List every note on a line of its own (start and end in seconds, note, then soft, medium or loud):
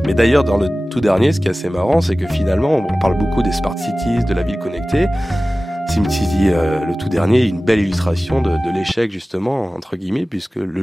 0.02 0.68 D#2 loud
0.02 2.99 D#3 medium
0.02 3.00 C#4 medium
0.02 3.00 F4 medium
0.02 1.54 D#5 loud
0.07 3.01 G4 medium
0.07 3.02 D#5 medium
1.01 1.07 G2 soft
1.17 1.49 G2 medium
1.77 1.83 F2 medium
1.92 2.24 F2 medium
2.24 2.31 F5 medium
2.30 2.61 D#2 loud
2.30 2.69 D#5 loud
2.68 3.80 G5 loud
2.89 3.02 F#2 medium
3.02 3.68 F1 loud
3.02 5.99 F3 medium
3.02 6.00 C4 medium
3.02 6.00 G4 medium
3.07 6.01 G#4 medium
3.07 6.02 D#5 medium
3.80 4.41 F5 loud
4.01 4.08 A#1 soft
4.17 4.48 A#1 medium
4.39 4.76 D#5 medium
4.76 4.82 G#1 soft
4.76 5.15 F5 loud
4.92 5.23 G#1 loud
5.14 5.29 G5 loud
5.30 5.61 G1 loud
5.30 5.64 F5 loud
5.67 6.02 F5 medium
5.89 6.02 E2 medium
6.01 6.68 D#2 loud
6.01 8.92 D#3 medium
6.01 8.92 C#4 medium
6.01 8.92 F4 medium
6.01 7.50 G5 loud
6.06 8.92 G4 medium
6.06 8.92 D#5 medium
7.01 7.07 G2 soft
7.17 7.48 G2 medium
7.76 7.82 F2 medium
7.92 8.23 F2 medium
8.29 8.61 D#2 loud
8.29 8.92 G5 loud
8.89 8.92 F#2 medium